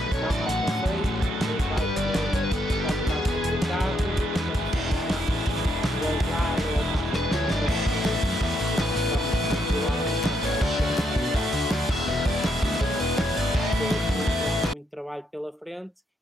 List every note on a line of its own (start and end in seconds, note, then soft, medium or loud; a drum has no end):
0.00 0.28 B2 medium
0.00 0.28 F#3 medium
0.00 0.85 F#3 medium
0.00 0.30 A3 medium
0.00 0.28 B3 medium
0.00 0.67 D4 medium
0.00 1.22 D4 medium
0.00 0.30 F#4 medium
0.00 0.12 B4 medium
0.00 0.29 B4 medium
0.11 0.23 B1 medium
0.11 0.30 A4 medium
0.11 0.30 C#5 medium
0.11 kick medium
0.11 closed hi-hat medium
0.28 0.41 A1 medium
0.28 1.20 A2 medium
0.28 1.23 A2 medium
0.28 1.21 D3 medium
0.28 1.20 F#4 medium
0.28 1.19 A4 medium
0.28 0.49 D5 medium
0.28 kick loud
0.28 closed hi-hat medium
0.46 0.59 A1 medium
0.46 0.82 F#5 loud
0.46 closed hi-hat medium
0.67 0.78 A2 medium
0.67 1.60 C#4 medium
0.67 snare loud
0.67 closed hi-hat medium
0.85 0.97 E2 medium
0.85 1.21 F#3 medium
0.85 kick medium
0.85 closed hi-hat medium
1.04 1.27 A1 medium
1.04 1.40 A3 medium
1.04 kick medium
1.04 closed hi-hat medium
1.21 1.38 A2 medium
1.21 1.39 D3 medium
1.21 1.78 F#3 medium
1.21 1.78 D4 medium
1.21 1.39 F#4 medium
1.21 1.39 A4 medium
1.21 kick medium
1.21 closed hi-hat medium
1.40 1.76 A2 medium
1.40 1.52 A2 medium
1.40 1.76 D3 medium
1.40 1.78 A3 medium
1.40 1.77 F#4 medium
1.40 1.78 A4 medium
1.40 snare loud
1.40 closed hi-hat medium
1.59 1.77 F#1 medium
1.59 1.78 F#4 medium
1.59 kick medium
1.59 closed hi-hat medium
1.76 1.89 G1 loud
1.76 2.68 G3 medium
1.76 2.32 G3 medium
1.76 2.71 B3 medium
1.76 2.72 D4 medium
1.76 1.96 B4 medium
1.76 kick loud
1.76 closed hi-hat medium
1.81 2.70 B4 medium
1.96 2.08 G1 medium
1.96 2.13 D5 loud
1.96 closed hi-hat medium
2.14 2.26 G1 medium
2.14 3.29 D4 medium
2.14 2.34 D5 loud
2.14 snare loud
2.14 closed hi-hat medium
2.33 2.45 G1 loud
2.33 2.70 G3 medium
2.33 2.43 C#5 medium
2.33 kick medium
2.33 closed hi-hat medium
2.43 2.53 B4 medium
2.51 2.63 G1 loud
2.51 2.89 B3 medium
2.51 2.81 A4 medium
2.51 kick medium
2.51 closed hi-hat medium
2.70 2.81 G1 medium
2.70 3.26 G3 medium
2.70 2.91 B3 medium
2.70 2.90 D4 medium
2.70 2.92 B4 medium
2.70 kick medium
2.70 closed hi-hat medium
2.74 2.88 G3 medium
2.80 2.87 G4 medium
2.88 3.00 G1 medium
2.88 3.25 G3 medium
2.88 4.00 B3 medium
2.88 3.29 B3 medium
2.88 3.28 D4 medium
2.88 3.09 G4 medium
2.88 snare loud
2.88 closed hi-hat medium
2.93 3.29 B4 medium
3.07 3.19 D#2 medium
3.07 3.26 F#4 medium
3.07 4.38 G#4 medium
3.07 kick medium
3.07 closed hi-hat medium
3.25 3.37 E1 medium
3.25 4.18 E2 medium
3.25 4.17 E2 medium
3.25 4.17 E3 medium
3.25 4.18 G#3 medium
3.25 4.18 B3 loud
3.25 4.18 D4 medium
3.25 kick loud
3.25 closed hi-hat medium
3.30 4.17 B4 medium
3.43 3.55 E1 medium
3.43 closed hi-hat medium
3.61 3.73 E2 medium
3.61 4.55 D4 medium
3.61 snare loud
3.61 closed hi-hat medium
3.80 3.92 B1 medium
3.80 4.18 E3 medium
3.80 kick medium
3.80 closed hi-hat medium
3.99 4.22 E1 medium
3.99 4.36 G#3 medium
3.99 kick loud
3.99 closed hi-hat medium
4.17 4.73 E3 medium
4.17 4.36 E3 medium
4.17 4.36 G#3 medium
4.17 4.36 B3 medium
4.17 4.36 D4 medium
4.17 4.35 B4 medium
4.17 kick medium
4.17 closed hi-hat medium
4.21 4.35 E2 medium
4.35 4.47 E2 medium
4.35 4.72 E2 medium
4.35 4.72 E3 medium
4.35 4.73 G#3 medium
4.35 4.74 G#3 medium
4.35 4.73 B3 medium
4.35 4.73 D4 medium
4.35 snare loud
4.35 closed hi-hat medium
4.39 4.74 B4 medium
4.54 4.66 G#1 medium
4.54 4.74 E4 medium
4.54 kick medium
4.54 closed hi-hat medium
4.73 4.98 E1 medium
4.73 5.65 E2 medium
4.73 4.94 E2 medium
4.73 4.93 B2 medium
4.73 4.93 E3 medium
4.73 4.93 G#3 loud
4.73 4.92 D4 medium
4.73 4.92 E4 loud
4.73 kick loud
4.73 crash loud
4.91 5.69 E2 medium
4.91 5.48 B2 medium
4.91 5.29 E3 medium
4.91 5.29 G#3 medium
4.91 5.29 D4 medium
4.91 5.28 E4 medium
4.91 kick medium
4.91 open hi-hat medium
5.09 5.22 E1 medium
5.09 6.06 E4 medium
5.09 snare loud
5.09 open hi-hat medium
5.27 5.40 A1 medium
5.27 5.67 E3 medium
5.27 5.82 G#3 medium
5.27 5.65 G#3 medium
5.27 5.65 D4 medium
5.27 5.65 E4 medium
5.27 kick medium
5.27 open hi-hat medium
5.46 5.59 A1 medium
5.46 6.39 E3 medium
5.46 kick medium
5.46 open hi-hat medium
5.57 snare soft
5.64 5.78 E1 medium
5.64 5.82 E3 medium
5.64 5.83 G#3 medium
5.64 6.02 D4 medium
5.64 5.83 D4 medium
5.64 5.85 E4 medium
5.64 kick medium
5.64 open hi-hat medium
5.83 5.96 B1 loud
5.83 6.04 E3 medium
5.83 6.74 G#3 medium
5.83 6.02 G#3 medium
5.83 6.01 D4 medium
5.83 6.02 E4 medium
5.83 snare loud
5.83 open hi-hat medium
6.02 6.15 E1 medium
6.02 6.20 E3 medium
6.02 6.20 G#3 medium
6.02 6.20 D4 medium
6.02 6.95 D4 medium
6.02 6.20 E4 medium
6.02 open hi-hat medium
6.20 6.33 E1 medium
6.20 6.40 E2 medium
6.20 7.13 E2 medium
6.20 6.39 B2 medium
6.20 6.39 E3 medium
6.20 6.39 G#3 medium
6.20 6.38 D4 medium
6.20 6.38 E4 loud
6.20 kick loud
6.20 open hi-hat medium
6.38 6.51 E1 medium
6.38 6.95 E2 medium
6.38 6.95 B2 medium
6.38 6.77 E3 medium
6.38 6.76 G#3 medium
6.38 6.75 D4 medium
6.38 6.74 E4 medium
6.38 kick medium
6.38 open hi-hat medium
6.57 6.70 E1 medium
6.57 7.49 E4 medium
6.57 snare loud
6.57 open hi-hat medium
6.76 6.88 E1 medium
6.76 7.13 E3 medium
6.76 7.30 G#3 medium
6.76 7.12 G#3 medium
6.76 7.11 D4 medium
6.76 7.10 E4 medium
6.76 kick medium
6.76 open hi-hat medium
6.93 7.07 E1 loud
6.93 7.67 E3 medium
6.93 kick loud
6.93 snare medium
7.11 7.25 E1 medium
7.11 7.29 E3 medium
7.11 7.30 G#3 medium
7.11 7.31 D4 medium
7.11 7.48 D4 medium
7.11 7.32 E4 medium
7.11 snare medium
7.16 7.33 B4 medium
7.31 7.44 D2 medium
7.31 7.50 E3 medium
7.31 7.68 G#3 medium
7.31 7.50 G#3 medium
7.31 7.49 D4 medium
7.31 7.49 E4 medium
7.31 7.50 C#5 loud
7.31 snare medium
7.50 7.63 G#1 medium
7.50 7.68 E3 medium
7.50 7.68 G#3 medium
7.50 7.68 D4 medium
7.50 7.67 D4 medium
7.50 7.67 E4 medium
7.50 7.67 D5 loud
7.50 snare medium
7.67 7.80 A1 loud
7.67 8.60 A2 medium
7.67 8.40 A2 medium
7.67 8.05 E3 medium
7.67 8.05 A3 medium
7.67 8.06 B3 loud
7.67 8.06 E4 medium
7.67 8.06 E5 loud
7.67 kick loud
7.67 crash loud
7.86 7.98 A1 medium
7.86 8.78 E4 medium
7.86 kick medium
7.86 open hi-hat medium
8.04 8.16 A1 medium
8.04 8.41 E3 medium
8.04 8.42 A3 medium
8.04 8.41 B3 medium
8.04 8.42 E4 medium
8.04 8.42 E5 loud
8.04 snare loud
8.04 clap medium
8.04 open hi-hat medium
8.23 8.34 F#2 medium
8.23 8.77 B3 medium
8.23 kick medium
8.23 open hi-hat medium
8.32 snare soft
8.40 8.52 E2 medium
8.40 8.78 A2 medium
8.40 8.77 E3 medium
8.40 8.96 A3 medium
8.40 8.61 A3 medium
8.40 8.60 B3 loud
8.40 8.59 E4 loud
8.40 8.80 E5 loud
8.40 kick loud
8.40 open hi-hat medium
8.59 8.72 A1 medium
8.59 9.51 E3 medium
8.59 8.78 A3 medium
8.59 8.78 B3 medium
8.59 8.79 E4 medium
8.59 open hi-hat medium
8.77 8.89 A1 medium
8.77 9.15 E3 medium
8.77 8.99 A3 medium
8.77 9.69 B3 medium
8.77 8.97 B3 medium
8.77 8.96 E4 medium
8.77 9.16 B4 loud
8.77 snare loud
8.77 clap medium
8.77 open hi-hat medium
8.95 9.07 A1 medium
8.95 9.50 A3 medium
8.95 9.16 A3 medium
8.95 9.16 B3 medium
8.95 9.16 E4 medium
8.95 open hi-hat medium
9.15 9.26 A1 loud
9.15 10.06 A2 medium
9.15 9.70 A2 medium
9.15 9.51 E3 loud
9.15 9.53 A3 loud
9.15 9.52 B3 medium
9.15 9.52 E4 loud
9.15 10.06 B4 loud
9.15 kick loud
9.15 open hi-hat medium
9.33 9.44 A1 medium
9.33 10.25 E4 medium
9.33 kick medium
9.33 open hi-hat medium
9.43 snare soft
9.50 9.62 A1 loud
9.50 9.88 E3 medium
9.50 9.89 A3 medium
9.50 9.88 A3 medium
9.50 9.89 B3 medium
9.50 9.89 E4 medium
9.50 snare loud
9.50 clap medium
9.50 open hi-hat medium
9.70 9.81 F#2 loud
9.70 10.25 B3 medium
9.70 kick medium
9.70 clap medium
9.70 open hi-hat medium
9.80 snare soft
9.88 9.99 E2 medium
9.88 10.25 A2 medium
9.88 10.23 E3 loud
9.88 10.07 A3 loud
9.88 10.42 A3 medium
9.88 10.06 B3 loud
9.88 10.04 E4 loud
9.88 kick loud
9.88 open hi-hat medium
10.05 10.17 A1 medium
10.05 10.62 E3 medium
10.05 10.24 A3 medium
10.05 10.25 B3 medium
10.05 10.25 E4 medium
10.05 10.25 B4 medium
10.05 open hi-hat medium
10.23 10.35 A1 loud
10.23 10.60 E3 medium
10.23 10.44 A3 medium
10.23 10.43 B3 medium
10.23 10.62 B3 medium
10.23 10.42 E4 medium
10.23 10.44 B4 loud
10.23 snare loud
10.23 clap medium
10.23 open hi-hat medium
10.42 10.54 A1 medium
10.42 10.61 A3 medium
10.42 10.61 B3 medium
10.42 10.60 E4 medium
10.42 10.62 C#5 medium
10.42 open hi-hat medium
10.61 10.73 D2 medium
10.61 10.96 D3 medium
10.61 11.52 D3 medium
10.61 10.97 A3 loud
10.61 10.97 D4 loud
10.61 10.98 F#4 loud
10.61 11.35 D5 loud
10.61 kick loud
10.61 crash loud
10.79 10.91 D2 medium
10.79 11.72 F#4 medium
10.79 kick medium
10.79 open hi-hat medium
10.90 snare soft
10.97 11.09 D2 medium
10.97 11.33 D3 medium
10.97 11.34 A3 medium
10.97 11.35 D4 medium
10.97 11.35 F#4 medium
10.97 snare loud
10.97 clap medium
10.97 open hi-hat medium
11.16 11.27 B2 loud
11.16 11.69 D4 medium
11.16 kick medium
11.16 clap medium
11.16 open hi-hat medium
11.34 11.46 A2 loud
11.34 11.70 D3 medium
11.34 11.90 A3 medium
11.34 11.54 A3 loud
11.34 11.53 D4 loud
11.34 11.51 F#4 loud
11.34 11.72 E5 loud
11.34 kick loud
11.34 open hi-hat medium
11.53 11.64 D2 medium
11.53 11.89 D3 medium
11.53 11.70 A3 medium
11.53 11.71 D4 medium
11.53 11.71 F#4 medium
11.53 open hi-hat medium
11.70 11.82 D2 loud
11.70 11.88 D3 medium
11.70 11.89 A3 medium
11.70 11.89 D4 medium
11.70 11.89 F#4 medium
11.70 11.90 D5 loud
11.70 snare loud
11.70 clap loud
11.70 open hi-hat medium
11.89 12.00 E1 medium
11.89 12.06 E2 medium
11.89 12.05 E2 medium
11.89 12.05 B2 medium
11.89 12.07 E3 medium
11.89 12.07 G#3 medium
11.89 12.07 B3 medium
11.89 12.08 E4 medium
11.89 12.07 E5 loud
11.89 kick loud
11.89 crash loud
12.07 12.19 E1 loud
12.07 12.62 E2 medium
12.07 12.99 E2 medium
12.07 12.62 B2 loud
12.07 12.44 E3 medium
12.07 12.43 G#3 medium
12.07 12.45 B3 loud
12.07 12.45 E4 loud
12.07 12.26 E5 loud
12.25 12.37 E1 medium
12.25 13.73 E4 medium
12.25 12.46 D5 loud
12.25 kick medium
12.25 open hi-hat medium
12.44 12.56 E1 medium
12.44 12.82 E3 medium
12.44 12.81 G#3 medium
12.44 12.82 B3 medium
12.44 12.82 E4 medium
12.44 12.80 E5 loud
12.44 snare loud
12.44 clap loud
12.44 open hi-hat medium
12.62 12.74 D2 loud
12.62 13.18 B3 medium
12.62 kick medium
12.62 open hi-hat medium
12.73 snare soft
12.81 12.92 B1 medium
12.81 13.18 E2 medium
12.81 13.18 B2 medium
12.81 13.01 E3 medium
12.81 13.37 G#3 medium
12.81 13.00 G#3 loud
12.81 13.00 B3 loud
12.81 12.99 E4 loud
12.81 13.00 C#5 medium
12.81 kick loud
12.81 open hi-hat medium
12.99 13.11 E1 medium
12.99 14.46 E3 medium
12.99 13.17 E3 medium
12.99 13.18 G#3 medium
12.99 13.19 B3 medium
12.99 13.20 E4 medium
12.99 13.17 B4 loud
12.99 open hi-hat medium
13.17 13.30 E1 medium
13.17 13.38 E3 medium
13.17 13.37 G#3 medium
13.17 13.59 B3 medium
13.17 13.37 B3 medium
13.17 13.36 E4 medium
13.17 13.36 C#5 loud
13.17 snare loud
13.17 clap medium
13.17 open hi-hat medium
13.36 13.48 G#1 medium
13.36 13.55 E3 medium
13.36 13.55 G#3 medium
13.36 13.54 G#3 medium
13.36 13.55 B3 medium
13.36 13.56 E4 medium
13.36 13.56 D5 medium
13.36 open hi-hat medium
13.54 13.66 A1 loud
13.54 14.27 A2 medium
13.54 14.47 A2 medium
13.54 13.91 E3 loud
13.54 13.92 A3 loud
13.54 13.93 B3 medium
13.54 13.93 E4 loud
13.54 14.09 E5 loud
13.54 kick loud
13.54 crash loud
13.72 13.84 A1 medium
13.72 14.64 E4 medium
13.72 kick medium
13.72 open hi-hat medium
13.91 14.02 A1 loud
13.91 14.27 E3 medium
13.91 14.28 A3 medium
13.91 14.28 B3 medium
13.91 14.29 E4 medium
13.91 snare loud
13.91 clap medium
13.91 open hi-hat medium
14.09 14.20 F#2 loud
14.09 14.63 B3 medium
14.09 14.66 E5 medium
14.09 kick medium
14.09 clap medium
14.09 open hi-hat medium
14.19 snare soft
14.26 14.39 E2 medium
14.26 14.64 A2 medium
14.26 14.63 E3 medium
14.26 14.73 A3 medium
14.26 14.48 A3 medium
14.26 14.46 B3 loud
14.26 14.45 E4 medium
14.26 kick loud
14.26 open hi-hat medium
14.45 14.57 A1 loud
14.45 14.73 E3 medium
14.45 14.64 A3 medium
14.45 14.64 B3 medium
14.45 14.65 E4 medium
14.45 open hi-hat medium
14.63 14.73 A1 loud
14.63 14.73 E3 medium
14.63 14.73 A3 medium
14.63 14.73 B3 medium
14.63 14.73 E4 medium
14.63 14.73 B4 loud
14.63 snare loud
14.63 clap medium
14.63 open hi-hat medium